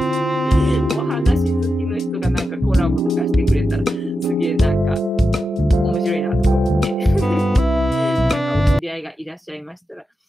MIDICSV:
0, 0, Header, 1, 6, 480
1, 0, Start_track
1, 0, Tempo, 740741
1, 1059, Time_signature, 4, 2, 24, 8
1, 5695, End_track
2, 0, Start_track
2, 0, Title_t, "Tine electric piano"
2, 0, Program_c, 0, 4
2, 0, Control_c, 0, 64, 127
2, 0, Note_on_c, 0, 50, 67
2, 0, Note_on_c, 0, 60, 57
2, 0, Note_on_c, 0, 64, 58
2, 0, Note_on_c, 0, 65, 75
2, 245, Note_off_c, 0, 50, 0
2, 246, Note_off_c, 0, 60, 0
2, 249, Note_off_c, 0, 64, 0
2, 251, Note_off_c, 0, 65, 0
2, 336, Note_on_c, 0, 50, 73
2, 339, Note_on_c, 0, 60, 64
2, 344, Note_on_c, 0, 64, 67
2, 349, Note_on_c, 0, 65, 64
2, 391, Note_on_c, 0, 67, 71
2, 395, Note_off_c, 0, 65, 0
2, 816, Note_off_c, 0, 60, 0
2, 817, Note_off_c, 0, 50, 0
2, 817, Note_on_c, 0, 53, 70
2, 821, Note_off_c, 0, 64, 0
2, 823, Note_on_c, 0, 60, 69
2, 825, Note_on_c, 0, 62, 63
2, 827, Control_c, 0, 64, 0
2, 831, Note_on_c, 0, 68, 77
2, 845, Note_off_c, 0, 67, 0
2, 924, Control_c, 0, 64, 127
2, 1596, Note_off_c, 0, 53, 0
2, 1599, Note_off_c, 0, 60, 0
2, 1600, Note_off_c, 0, 62, 0
2, 1603, Note_off_c, 0, 68, 0
2, 1779, Note_on_c, 0, 53, 72
2, 1784, Note_on_c, 0, 60, 67
2, 1788, Note_on_c, 0, 62, 66
2, 1792, Note_on_c, 0, 64, 87
2, 1889, Note_off_c, 0, 53, 0
2, 1891, Note_off_c, 0, 60, 0
2, 1894, Note_off_c, 0, 62, 0
2, 1895, Note_off_c, 0, 64, 0
2, 1926, Note_on_c, 0, 53, 65
2, 1928, Note_on_c, 0, 60, 59
2, 1931, Note_on_c, 0, 62, 60
2, 1936, Note_on_c, 0, 67, 54
2, 1963, Note_off_c, 0, 67, 0
2, 1978, Note_on_c, 0, 68, 72
2, 2542, Note_off_c, 0, 53, 0
2, 2543, Note_off_c, 0, 60, 0
2, 2544, Note_off_c, 0, 62, 0
2, 2568, Note_off_c, 0, 68, 0
2, 2738, Note_on_c, 0, 53, 70
2, 2745, Note_on_c, 0, 60, 66
2, 2747, Note_on_c, 0, 62, 64
2, 2752, Note_on_c, 0, 68, 74
2, 2932, Note_off_c, 0, 53, 0
2, 2936, Note_off_c, 0, 60, 0
2, 2937, Note_off_c, 0, 62, 0
2, 2939, Note_off_c, 0, 68, 0
2, 2974, Note_on_c, 0, 55, 82
2, 2978, Note_on_c, 0, 65, 82
2, 2982, Note_on_c, 0, 69, 82
2, 2986, Note_on_c, 0, 72, 75
2, 2988, Control_c, 0, 64, 0
2, 2990, Note_on_c, 0, 76, 93
2, 3099, Control_c, 0, 64, 127
2, 3534, Note_off_c, 0, 55, 0
2, 3536, Note_off_c, 0, 65, 0
2, 3538, Note_off_c, 0, 69, 0
2, 3540, Note_off_c, 0, 72, 0
2, 3542, Note_off_c, 0, 76, 0
2, 3701, Note_on_c, 0, 55, 74
2, 3703, Note_on_c, 0, 65, 69
2, 3708, Note_on_c, 0, 69, 67
2, 3709, Note_on_c, 0, 72, 66
2, 3713, Note_on_c, 0, 77, 88
2, 4088, Note_off_c, 0, 55, 0
2, 4089, Note_off_c, 0, 65, 0
2, 4091, Note_off_c, 0, 69, 0
2, 4092, Note_off_c, 0, 72, 0
2, 4093, Note_off_c, 0, 77, 0
2, 4182, Note_on_c, 0, 55, 67
2, 4184, Note_on_c, 0, 65, 62
2, 4185, Note_on_c, 0, 69, 60
2, 4190, Note_on_c, 0, 71, 45
2, 4193, Note_on_c, 0, 79, 81
2, 4231, Note_on_c, 0, 72, 61
2, 4235, Note_off_c, 0, 71, 0
2, 4738, Note_off_c, 0, 55, 0
2, 4739, Note_off_c, 0, 65, 0
2, 4740, Note_off_c, 0, 69, 0
2, 4743, Note_off_c, 0, 79, 0
2, 4762, Note_off_c, 0, 72, 0
2, 4903, Note_on_c, 0, 48, 79
2, 4908, Control_c, 0, 64, 0
2, 4908, Note_on_c, 0, 60, 75
2, 4912, Note_on_c, 0, 71, 66
2, 4916, Note_on_c, 0, 76, 76
2, 5026, Control_c, 0, 64, 127
2, 5458, Note_off_c, 0, 48, 0
2, 5461, Note_off_c, 0, 60, 0
2, 5463, Note_off_c, 0, 71, 0
2, 5465, Note_off_c, 0, 76, 0
2, 5622, Note_on_c, 0, 48, 64
2, 5626, Note_on_c, 0, 60, 57
2, 5631, Note_on_c, 0, 71, 57
2, 5636, Note_on_c, 0, 74, 70
2, 5695, Note_off_c, 0, 48, 0
2, 5695, Note_off_c, 0, 60, 0
2, 5695, Note_off_c, 0, 71, 0
2, 5695, Note_off_c, 0, 74, 0
2, 5695, End_track
3, 0, Start_track
3, 0, Title_t, "Tenor saxophone"
3, 0, Program_c, 1, 66
3, 0, Note_on_c, 1, 60, 75
3, 797, Note_off_c, 1, 60, 0
3, 4673, Note_on_c, 1, 59, 67
3, 4915, Note_on_c, 1, 64, 86
3, 4924, Note_off_c, 1, 59, 0
3, 5393, Note_on_c, 1, 62, 78
3, 5403, Note_off_c, 1, 64, 0
3, 5695, Note_off_c, 1, 62, 0
3, 5695, End_track
4, 0, Start_track
4, 0, Title_t, "Fingered electric bass"
4, 0, Program_c, 2, 33
4, 341, Note_on_c, 2, 38, 77
4, 547, Note_off_c, 2, 38, 0
4, 824, Note_on_c, 2, 41, 71
4, 1236, Note_off_c, 2, 41, 0
4, 1456, Note_on_c, 2, 35, 74
4, 1532, Note_off_c, 2, 35, 0
4, 1698, Note_on_c, 2, 36, 82
4, 1899, Note_off_c, 2, 36, 0
4, 2262, Note_on_c, 2, 32, 77
4, 2468, Note_off_c, 2, 32, 0
4, 2984, Note_on_c, 2, 31, 85
4, 3189, Note_off_c, 2, 31, 0
4, 3369, Note_on_c, 2, 33, 61
4, 3449, Note_off_c, 2, 33, 0
4, 3621, Note_on_c, 2, 38, 76
4, 3821, Note_off_c, 2, 38, 0
4, 4100, Note_on_c, 2, 35, 64
4, 4175, Note_off_c, 2, 35, 0
4, 4182, Note_on_c, 2, 36, 71
4, 4306, Note_off_c, 2, 36, 0
4, 4339, Note_on_c, 2, 38, 67
4, 4414, Note_off_c, 2, 38, 0
4, 4581, Note_on_c, 2, 31, 70
4, 4656, Note_off_c, 2, 31, 0
4, 4673, Note_on_c, 2, 43, 76
4, 4874, Note_off_c, 2, 43, 0
4, 4904, Note_on_c, 2, 36, 76
4, 5109, Note_off_c, 2, 36, 0
4, 5300, Note_on_c, 2, 35, 70
4, 5375, Note_off_c, 2, 35, 0
4, 5539, Note_on_c, 2, 31, 77
4, 5695, Note_off_c, 2, 31, 0
4, 5695, End_track
5, 0, Start_track
5, 0, Title_t, "Muted fingered electric bass strokes"
5, 1555, Note_on_c, 9, 29, 39
5, 1620, Note_off_c, 9, 29, 0
5, 4432, Note_on_c, 9, 29, 34
5, 4497, Note_off_c, 9, 29, 0
5, 5392, Note_on_c, 9, 29, 39
5, 5457, Note_off_c, 9, 29, 0
5, 5695, End_track
6, 0, Start_track
6, 0, Title_t, "Drums"
6, 9, Note_on_c, 9, 42, 37
6, 74, Note_off_c, 9, 42, 0
6, 84, Note_on_c, 9, 42, 66
6, 149, Note_off_c, 9, 42, 0
6, 329, Note_on_c, 9, 42, 54
6, 334, Note_on_c, 9, 36, 72
6, 394, Note_off_c, 9, 42, 0
6, 399, Note_off_c, 9, 36, 0
6, 474, Note_on_c, 9, 42, 35
6, 538, Note_off_c, 9, 42, 0
6, 580, Note_on_c, 9, 42, 72
6, 587, Note_on_c, 9, 37, 96
6, 645, Note_off_c, 9, 42, 0
6, 652, Note_off_c, 9, 37, 0
6, 718, Note_on_c, 9, 42, 28
6, 783, Note_off_c, 9, 42, 0
6, 813, Note_on_c, 9, 42, 59
6, 818, Note_on_c, 9, 36, 83
6, 826, Note_on_c, 9, 37, 28
6, 878, Note_off_c, 9, 42, 0
6, 883, Note_off_c, 9, 36, 0
6, 891, Note_off_c, 9, 37, 0
6, 947, Note_on_c, 9, 42, 44
6, 1012, Note_off_c, 9, 42, 0
6, 1053, Note_on_c, 9, 42, 57
6, 1118, Note_off_c, 9, 42, 0
6, 1293, Note_on_c, 9, 42, 57
6, 1358, Note_off_c, 9, 42, 0
6, 1444, Note_on_c, 9, 42, 40
6, 1508, Note_off_c, 9, 42, 0
6, 1535, Note_on_c, 9, 42, 58
6, 1543, Note_on_c, 9, 37, 94
6, 1600, Note_off_c, 9, 42, 0
6, 1608, Note_off_c, 9, 37, 0
6, 1777, Note_on_c, 9, 36, 73
6, 1780, Note_on_c, 9, 42, 47
6, 1842, Note_off_c, 9, 36, 0
6, 1845, Note_off_c, 9, 42, 0
6, 1930, Note_on_c, 9, 42, 38
6, 1995, Note_off_c, 9, 42, 0
6, 2008, Note_on_c, 9, 42, 73
6, 2072, Note_off_c, 9, 42, 0
6, 2164, Note_on_c, 9, 36, 60
6, 2229, Note_off_c, 9, 36, 0
6, 2250, Note_on_c, 9, 42, 60
6, 2255, Note_on_c, 9, 36, 72
6, 2314, Note_off_c, 9, 42, 0
6, 2320, Note_off_c, 9, 36, 0
6, 2398, Note_on_c, 9, 42, 40
6, 2462, Note_off_c, 9, 42, 0
6, 2501, Note_on_c, 9, 42, 71
6, 2507, Note_on_c, 9, 37, 105
6, 2565, Note_off_c, 9, 42, 0
6, 2572, Note_off_c, 9, 37, 0
6, 2735, Note_on_c, 9, 42, 62
6, 2749, Note_on_c, 9, 37, 26
6, 2800, Note_off_c, 9, 42, 0
6, 2813, Note_off_c, 9, 37, 0
6, 2869, Note_on_c, 9, 42, 40
6, 2933, Note_off_c, 9, 42, 0
6, 2975, Note_on_c, 9, 42, 65
6, 2977, Note_on_c, 9, 36, 98
6, 3040, Note_off_c, 9, 42, 0
6, 3042, Note_off_c, 9, 36, 0
6, 3212, Note_on_c, 9, 42, 53
6, 3277, Note_off_c, 9, 42, 0
6, 3361, Note_on_c, 9, 42, 40
6, 3362, Note_on_c, 9, 36, 67
6, 3425, Note_off_c, 9, 42, 0
6, 3427, Note_off_c, 9, 36, 0
6, 3452, Note_on_c, 9, 42, 57
6, 3460, Note_on_c, 9, 37, 94
6, 3517, Note_off_c, 9, 42, 0
6, 3525, Note_off_c, 9, 37, 0
6, 3602, Note_on_c, 9, 42, 30
6, 3667, Note_off_c, 9, 42, 0
6, 3697, Note_on_c, 9, 36, 77
6, 3697, Note_on_c, 9, 42, 46
6, 3762, Note_off_c, 9, 36, 0
6, 3762, Note_off_c, 9, 42, 0
6, 3846, Note_on_c, 9, 42, 34
6, 3911, Note_off_c, 9, 42, 0
6, 3924, Note_on_c, 9, 42, 66
6, 3989, Note_off_c, 9, 42, 0
6, 4169, Note_on_c, 9, 42, 55
6, 4176, Note_on_c, 9, 36, 70
6, 4234, Note_off_c, 9, 42, 0
6, 4241, Note_off_c, 9, 36, 0
6, 4314, Note_on_c, 9, 42, 37
6, 4379, Note_off_c, 9, 42, 0
6, 4419, Note_on_c, 9, 42, 77
6, 4426, Note_on_c, 9, 37, 92
6, 4484, Note_off_c, 9, 42, 0
6, 4491, Note_off_c, 9, 37, 0
6, 4573, Note_on_c, 9, 36, 77
6, 4638, Note_off_c, 9, 36, 0
6, 4650, Note_on_c, 9, 42, 61
6, 4715, Note_off_c, 9, 42, 0
6, 4789, Note_on_c, 9, 42, 41
6, 4853, Note_off_c, 9, 42, 0
6, 4892, Note_on_c, 9, 42, 66
6, 4897, Note_on_c, 9, 36, 93
6, 4957, Note_off_c, 9, 42, 0
6, 4962, Note_off_c, 9, 36, 0
6, 5131, Note_on_c, 9, 42, 61
6, 5196, Note_off_c, 9, 42, 0
6, 5283, Note_on_c, 9, 42, 40
6, 5348, Note_off_c, 9, 42, 0
6, 5375, Note_on_c, 9, 42, 55
6, 5383, Note_on_c, 9, 37, 95
6, 5440, Note_off_c, 9, 42, 0
6, 5448, Note_off_c, 9, 37, 0
6, 5618, Note_on_c, 9, 36, 73
6, 5618, Note_on_c, 9, 42, 46
6, 5683, Note_off_c, 9, 36, 0
6, 5683, Note_off_c, 9, 42, 0
6, 5695, End_track
0, 0, End_of_file